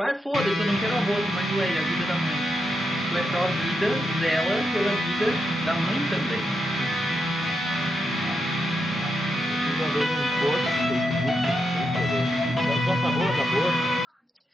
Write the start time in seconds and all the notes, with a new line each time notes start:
0.35 E3
0.68 G3
1.00 E3
1.32 G3
1.63 B3
1.95 E3
2.27 B3
2.61 G3
2.92 E3
3.24 G3
3.57 E3
3.90 G3
4.22 B3
4.54 E3
4.87 B3
5.19 G3
5.49 E3
5.82 G3
6.14 E3
6.46 G3
6.78 B3
7.10 E3
7.43 B3
7.74 G3
8.07 E3
8.37 G3
8.69 E3
9.02 G3
9.33 B3
9.66 E3
9.98 B3 B4
10.30 G3
10.63 E2 B2 E5
10.79 E2 B2
10.94 E2 B2
11.11 E2 B2
11.27 E2 B2 F#5
11.44 F2 C3 F3 F#5
11.78 E2 B2
11.93 E2 B2 E5
12.09 E2 B2
12.25 E2 B2
12.41 E2 B2
12.56 E2 B2 B4
12.72 E2 B2
12.88 E2 B2
13.03 E2 B2
13.20 E2 B2 B4
13.34 B2 F#3
13.51 E2 B2 E3
13.81 B2 F#3
13.98 E2 B2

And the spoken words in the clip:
Ah, foda-se, eu não quero aborto, mas ué, e a vida da mãe? Se tu é pró-vida, zela pela vida da mãe também. Uhum. É. Eu fiz uma vez um post de Facebook bem polêmico e disse: Eu sou a favor do aborto,